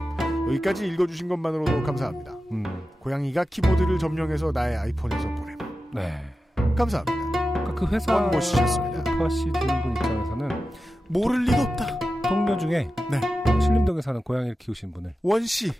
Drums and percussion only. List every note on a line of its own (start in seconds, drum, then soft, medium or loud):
0.19 darbuka tek medium
0.19 frame drum medium
0.68 darbuka tek medium
0.68 frame drum medium
1.66 frame drum medium
1.66 darbuka dum medium
2.16 darbuka ka soft
2.65 darbuka tek medium
2.65 frame drum medium
3.63 darbuka dum medium
3.63 frame drum medium
4.12 darbuka ka soft
4.62 darbuka ka soft
5.11 darbuka tek medium
5.11 frame drum medium
5.60 darbuka tek medium
5.60 frame drum medium
6.57 frame drum medium
6.57 darbuka dum medium
7.07 darbuka ka soft
7.55 darbuka tek medium
7.55 frame drum medium
8.53 frame drum medium
8.53 darbuka dum medium
9.03 darbuka ka soft
9.53 darbuka ka soft
10.01 darbuka tek medium
10.01 frame drum medium
10.50 darbuka tek medium
10.50 frame drum medium
11.48 frame drum medium
11.48 darbuka dum medium
11.98 darbuka ka soft
12.47 darbuka tek medium
12.47 frame drum medium
13.45 frame drum medium
13.45 darbuka dum medium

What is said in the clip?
여기까지 읽어주신 것만으로도 감사합니다. 음. 고양이가 키보드를 점령해서 나의 아이폰에서 보냄. 네. 감사합니다. 그러니까 그 회사 원모 씨셨습니다. 요파 씨 듣는 분 입장에서는 모를 리가 없다. 동료 중에 네. 어, 신림동에 사는 고양이를 키우신 분을 원 씨.